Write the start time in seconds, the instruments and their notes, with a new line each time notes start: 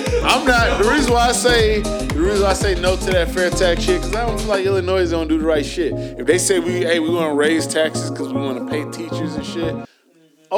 Already playing: string machine G#3 C4 D#4 F4, violin section D#6
0.06 synth arpeggio sound A#4, finger snap, kick, snare, closed hi-hat, shaker
0.21 synth arpeggio sound A#3, fm electric piano D#4 F4 C#5, low conga
0.32 synth arpeggio sound A#3, snare, closed hi-hat, open hi-hat, shaker
0.46 analog synth bass G#1, synth arpeggio sound C4, cross-stick, snare, closed hi-hat, shaker
0.57 analog synth bass F1, synth arpeggio sound A3, string machine A3 G4, fm electric piano D#4 G4 A4, kick, closed hi-hat, shaker
0.72 synth arpeggio sound A3, snare
0.83 synth arpeggio sound A3, closed hi-hat, open hi-hat, shaker
0.97 analog synth bass F1, synth arpeggio sound A3, fm electric piano D#4 G4 A4, closed hi-hat, shaker
1.07 synth arpeggio sound F3, finger snap, kick, snare, closed hi-hat, shaker
1.23 synth arpeggio sound C4, high conga
1.34 synth arpeggio sound G3, closed hi-hat, open hi-hat, shaker
1.48 analog synth bass F1, fm electric piano D#4 G4 C5, synth arpeggio sound F4, closed hi-hat, low conga, shaker
1.59 synth arpeggio sound A3, kick, closed hi-hat, shaker
1.73 synth arpeggio sound A3, snare
1.84 synth arpeggio sound A3, fm electric piano D#4 G4 D#5, closed hi-hat, open hi-hat, shaker
1.99 analog synth bass F1, synth arpeggio sound C4, closed hi-hat, shaker
2.09 analog synth bass C2, synth arpeggio sound A4, finger snap, kick, snare, closed hi-hat, shaker
2.25 synth arpeggio sound A3, fm electric piano D#4 G4 C5, snare, low conga
2.35 analog synth bass C2, synth arpeggio sound A3, snare, closed hi-hat, open hi-hat, shaker
2.49 synth arpeggio sound C4, cross-stick, snare, closed hi-hat, shaker
2.60 analog synth bass F1, synth arpeggio sound A3, fm electric piano D#4 G4 A4, string machine F4, kick, snare, closed hi-hat, shaker
2.75 synth arpeggio sound A3, snare, closed hi-hat
2.86 synth arpeggio sound A3, kick, closed hi-hat, open hi-hat, shaker
3.01 analog synth bass F1, synth arpeggio sound A3, fm electric piano D#4 G4 A4, closed hi-hat, high conga, shaker
3.11 synth arpeggio sound F3, finger snap, kick, snare, closed hi-hat, shaker
3.26 synth arpeggio sound C4, high conga
3.37 synth arpeggio sound G3, closed hi-hat, open hi-hat, shaker
3.52 analog synth bass F1, fm electric piano D#4 G4 C5, synth arpeggio sound F4, closed hi-hat, low conga, shaker
3.62 synth arpeggio sound A3, snare, closed hi-hat, shaker
3.77 synth arpeggio sound A3, finger snap, snare
3.87 analog synth bass F1, synth arpeggio sound A3, fm electric piano D#4 G4 D#5, closed hi-hat, open hi-hat, high conga, shaker
4.02 synth arpeggio sound C4, closed hi-hat, shaker
4.13 synth arpeggio sound A4, finger snap, snare, closed hi-hat, shaker
4.27 synth arpeggio sound A3, fm electric piano D#4 G4 C5, snare, closed hi-hat, low conga
4.38 synth arpeggio sound A3, snare, closed hi-hat, open hi-hat, shaker
4.53 synth arpeggio sound C4, cross-stick, snare, closed hi-hat, shaker
4.64 fm electric piano A#2 C#4 F4 G#4 C5, string machine A#2 C4 C#4 F4 G#4, synth arpeggio sound A#3, ambient pad A#4, violin section D#6, sub drop
4.79 synth arpeggio sound A#3
4.89 synth arpeggio sound A#3, shaker
4.97 ambient pad F5
5.04 fm electric piano A#2 C#4 F4 G#4 C5, synth arpeggio sound A#3, shaker
5.15 synth arpeggio sound F3, shaker
5.30 synth arpeggio sound C#4
5.41 synth arpeggio sound G#3, shaker
5.55 fm electric piano A#2 C#4 F4 G#4 C#5, synth arpeggio sound F4, shaker
5.60 ambient pad C#6
5.66 synth arpeggio sound A#3, shaker
5.81 synth arpeggio sound A#3
5.91 fm electric piano A#2 C#4 F4 G#4 D#5, synth arpeggio sound A#3, shaker
6.06 synth arpeggio sound C#4, shaker
6.16 synth arpeggio sound A#4, shaker
6.31 fm electric piano A#2 C#4 F4 G#4 C#5, synth arpeggio sound A#3
6.42 synth arpeggio sound A#3, shaker
6.57 synth arpeggio sound C4, shaker
6.67 fm electric piano A#2 C#4 F4 G#4 C5, synth arpeggio sound A#3, shaker
6.82 synth arpeggio sound A#3
6.93 synth arpeggio sound A#3, shaker
7.07 fm electric piano A#2 C#4 F4 G#4 C5, synth arpeggio sound A#3, shaker
7.19 synth arpeggio sound F3, shaker
7.33 synth arpeggio sound C#4
7.44 synth arpeggio sound G#3, shaker
7.58 fm electric piano A#2 C#4 F4 G#4 C#5, synth arpeggio sound F4, shaker
7.69 synth arpeggio sound A#3, shaker
7.84 synth arpeggio sound A#3
7.94 fm electric piano A#2 C#4 F4 G#4 D#5, synth arpeggio sound A#3, shaker
8.10 synth arpeggio sound C#4, shaker
8.20 synth arpeggio sound A#4, shaker
8.35 fm electric piano A#2 C#4 F4 G#4 C#5, synth arpeggio sound A#3
8.45 synth arpeggio sound A#3, shaker
8.60 synth arpeggio sound C4, shaker
8.71 fm electric piano A#2 C#4 F4 G#4 C5, synth arpeggio sound A#3, string machine G4, shaker
8.86 synth arpeggio sound A#3
8.97 synth arpeggio sound A#3, shaker
9.11 fm electric piano A#2 C#4 F4 G#4 C5, synth arpeggio sound A#3, shaker
9.20 synth arpeggio sound F3, ambient pad C6, shaker
9.37 synth arpeggio sound C#4, high conga
9.47 synth arpeggio sound G#3, shaker
9.62 fm electric piano A#2 C#4 F4 G#4 C#5, synth arpeggio sound F4, low conga, shaker
9.73 synth arpeggio sound A#3, shaker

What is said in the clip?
I'm not. The reason why I say the reason why I say no to that fair tax shit because I don't feel like Illinois is gonna do the right shit. If they say we hey we want to raise taxes because we want to pay teachers and shit, mm-hmm.